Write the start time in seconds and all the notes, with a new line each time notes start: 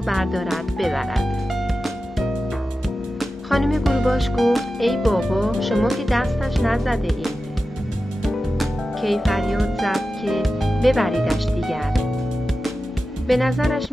Already playing: F#3 B3 E4 A4 A5
0.02 closed hi-hat
0.14 D2 F#3 B3 E4, closed hi-hat
0.19 F#4
0.35 closed hi-hat
0.52 snare, clap
0.68 kick, closed hi-hat
0.77 G#5
0.83 F#1 F#5, closed hi-hat
1.03 closed hi-hat
1.16 G1 G3 C4 F4 A#4 G5, kick, closed hi-hat
1.34 closed hi-hat
1.38 snare
1.50 F5, closed hi-hat
1.68 kick, closed hi-hat
1.85 snare, clap
2.03 muted upright bass stroke, closed hi-hat
2.16 A#1 G3 C4 F4 D#5, kick, closed hi-hat
2.21 A#4
2.35 closed hi-hat
2.50 C2, closed hi-hat
2.70 closed hi-hat
2.83 A#1 G3 C4, kick, closed hi-hat
2.87 F4 A#4
3.04 closed hi-hat
3.21 snare, clap
3.39 closed hi-hat
3.52 F#1 G3 C4 F4 A#4, closed hi-hat
3.72 snare, closed hi-hat
3.86 G1 A#2 G3 A#3 C4 F4 A#4 F5, kick, crash
4.03 closed hi-hat
4.08 snare
4.21 kick, closed hi-hat
4.38 G5, closed hi-hat
4.56 snare, clap
4.74 closed hi-hat
4.86 G3 C4 F4 C5 E5, muted upright bass stroke, closed hi-hat
5.05 A1, kick, closed hi-hat
5.19 G1 D5, closed hi-hat
5.42 closed hi-hat
5.53 G3 C4 F4, closed hi-hat
5.58 A4
5.65 A#4
5.71 C5
5.75 A1, closed hi-hat
5.91 snare, clap
6.08 G1, kick, closed hi-hat
6.20 D5, closed hi-hat
6.24 D#1
6.42 snare, closed hi-hat
6.55 E1 D3 G3 A3 D4 G4 B4 F#5, kick, closed hi-hat
6.74 closed hi-hat
6.78 snare
6.92 closed hi-hat
7.09 kick, closed hi-hat
7.25 snare, clap
7.43 closed hi-hat
7.57 muted upright bass stroke, kick, closed hi-hat
7.76 E1, closed hi-hat
7.91 G1, closed hi-hat
8.11 closed hi-hat
8.23 A3 D4 G4, kick, closed hi-hat
8.28 A#4
8.34 B4
8.44 E1, closed hi-hat
8.60 F#5 A5, snare, clap
8.79 E5 G5, closed hi-hat
8.93 D5 F#5, open hi-hat
9.12 C#5 E5, closed hi-hat
9.25 F1 D#3 G#3 A#3 D#4 G#4 F5, kick, closed hi-hat
9.29 C5
9.43 closed hi-hat
9.47 snare
9.60 kick, closed hi-hat
9.78 G5, muted upright bass stroke, closed hi-hat
9.95 snare, clap
10.13 closed hi-hat
10.27 A#3 D#4 G#4 C5 D#5, muted upright bass stroke, closed hi-hat
10.45 G#1, kick, closed hi-hat
10.61 G1 G5, closed hi-hat
10.81 closed hi-hat
10.93 A#3 D#4 G#4 D#5, closed hi-hat
11.14 A#1 D#5, closed hi-hat
11.29 G#1, snare, clap
11.48 kick, closed hi-hat
11.63 F#5, closed hi-hat
11.82 G1, closed hi-hat
11.95 B1 F#3 B3 C#4 D4 E4 A4, kick, closed hi-hat
11.99 C#5
12.13 closed hi-hat
12.17 snare
12.31 closed hi-hat
12.49 muted upright bass stroke, kick, closed hi-hat
12.65 snare, clap
12.83 closed hi-hat
12.97 muted upright bass stroke, kick, closed hi-hat
13.16 D2, closed hi-hat
13.31 B1, closed hi-hat
13.52 closed hi-hat
13.63 B3 E4 A4 C#5, kick, closed hi-hat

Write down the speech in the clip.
بردارد ببرد. خانم گروباش گفت ای بابا شما که دستش نزده اید. کی فریاد زد که ببریدش دیگر. به نظرش